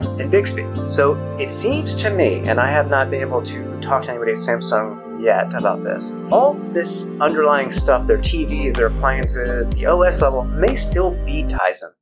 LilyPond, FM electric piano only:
\new Staff \with { instrumentName = "FM electric piano" } { \time 4/4 \key g \minor \tempo 4 = 62 << { g'16 r2. r8. | r1 | r1 | } \\ { <g, a c' d' f' c''>8 r16 <g, a c' d' f' d''>8. r16 <g, a c' d' f' g'>8 r16 <g, a c' d' f' c''>4. | r4. r16 <g bes d' f' a'>8 r16 <g bes d' f' fis' g'>8. r16 <g bes d' f' a'>8 | <aes c' ees' g' c''>8 r16 <aes c' ees' g' bes' c''>8. r16 <aes c' ees' g' d''>8 r16 <aes c' ees' g' ees''>4. | } >> }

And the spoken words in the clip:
and Bixby. So it seems to me, and I have not been able to talk to anybody at Samsung yet about this, all this underlying stuff, their TVs, their appliances, the OS level may still be Tizen.